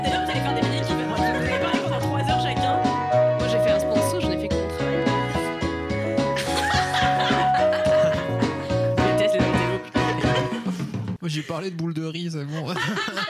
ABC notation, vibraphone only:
X:1
M:4/4
L:1/16
Q:1/4=108
K:B
V:1 name="Vibraphone"
f4 z6 c4 g2 | f3/2 g/2 f2 f2 d4 d2 c4 | B4 z6 c4 g2 | f4 f2 d4 c2 c2 c2 |
z16 |]